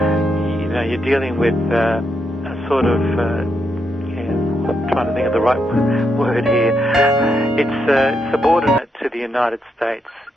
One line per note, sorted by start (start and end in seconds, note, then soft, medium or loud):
0.00 2.80 F2 medium
0.00 1.36 D#3 soft
0.00 2.81 G#3 soft
0.00 1.09 D#4 medium
0.00 1.09 G#4 medium
0.00 1.09 C5 medium
0.00 2.84 G5 medium
1.37 2.80 D#3 soft
1.37 2.84 G3 soft
1.37 2.84 F4 soft
2.81 5.74 F2 medium
2.81 4.26 D#3 soft
2.81 5.72 G#3 soft
2.81 5.75 G4 medium
4.27 5.74 D#3 soft
4.27 5.74 G3 soft
4.27 5.75 F4 soft
4.65 4.88 G5 soft
4.84 5.09 F5 soft
5.03 5.36 D#5 soft
5.20 5.51 C5 medium
5.38 5.61 A#4 soft
5.56 5.82 G#4 medium
5.72 8.64 A#2 medium
5.72 8.64 G#3 medium
5.76 7.19 C#4 medium
6.46 6.57 C#5 medium
6.94 8.38 G#4 medium
6.94 8.38 C#5 medium
6.94 7.64 F5 loud
7.19 8.65 A#3 soft
7.19 8.66 C#4 soft
7.19 8.67 D#4 soft
7.96 8.40 G5 medium
8.43 8.67 G#5 medium
8.66 8.78 A#2 medium
8.66 8.78 G#3 soft
8.66 8.78 C#4 medium
8.66 8.78 C#5 medium
8.66 8.78 F5 medium
8.66 8.78 A#5 medium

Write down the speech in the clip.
you know, you're dealing with uh, a sort of and I'm trying to think of the right word here. It's uh, subordinate to the United States